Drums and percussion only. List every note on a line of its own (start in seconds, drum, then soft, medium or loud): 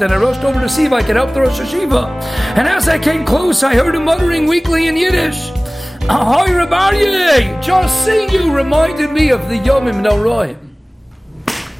0.09 kick loud
0.09 crash loud
0.09 cabasa medium
0.54 kick loud
0.54 open hi-hat soft
0.54 cabasa medium
0.82 closed hi-hat medium
0.82 cabasa medium
1.00 kick loud
1.00 cross-stick loud
1.00 closed hi-hat loud
1.28 cabasa medium
1.45 kick loud
1.45 closed hi-hat medium
1.45 cabasa medium
1.74 closed hi-hat soft
1.91 kick loud
1.91 closed hi-hat medium
1.91 cabasa medium
2.36 kick loud
2.36 closed hi-hat medium
2.36 cabasa soft
2.65 closed hi-hat medium
2.82 kick loud
2.82 cross-stick loud
2.82 closed hi-hat medium
3.10 cabasa medium
3.28 kick loud
3.28 closed hi-hat medium
3.28 cabasa medium
3.56 closed hi-hat medium
3.56 cabasa medium
3.73 kick loud
3.73 closed hi-hat medium
3.73 cabasa medium
4.19 kick loud
4.19 closed hi-hat medium
4.19 cabasa medium
4.47 closed hi-hat medium
4.47 cabasa medium
4.64 kick loud
4.64 cross-stick loud
4.64 closed hi-hat loud
4.92 cabasa medium
5.10 kick loud
5.10 closed hi-hat medium
5.10 cabasa medium
5.38 closed hi-hat soft
5.55 kick loud
5.55 closed hi-hat medium
5.55 cabasa medium
6.01 kick loud
6.01 cross-stick medium
6.01 closed hi-hat medium
6.01 cabasa soft
6.29 closed hi-hat medium
6.47 kick loud
6.47 cross-stick loud
6.47 closed hi-hat loud
6.74 cabasa soft
6.92 kick loud
6.92 closed hi-hat medium
6.92 cabasa medium
7.20 closed hi-hat medium
7.20 cabasa medium
7.37 kick loud
7.37 closed hi-hat medium
7.37 cabasa medium
7.83 kick loud
7.83 closed hi-hat medium
7.83 cabasa medium
8.11 closed hi-hat medium
8.11 cabasa medium
8.28 kick loud
8.28 cross-stick loud
8.28 closed hi-hat loud
8.56 cabasa medium
8.73 kick loud
8.73 closed hi-hat medium
8.73 cabasa medium
9.02 closed hi-hat soft
9.19 kick loud
9.19 closed hi-hat medium
9.19 cabasa medium
9.64 kick loud
9.64 closed hi-hat medium
9.64 cabasa soft
9.92 closed hi-hat medium
10.10 kick loud
10.10 cross-stick loud
10.10 closed hi-hat loud
10.38 cabasa medium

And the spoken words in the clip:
and I rushed over to see if I could help the Rosh Hashiva. And as I came close, I heard him muttering weakly in Yiddish, Ahoy, Rabarye! Just seeing you reminded me of the Yomim Noroim.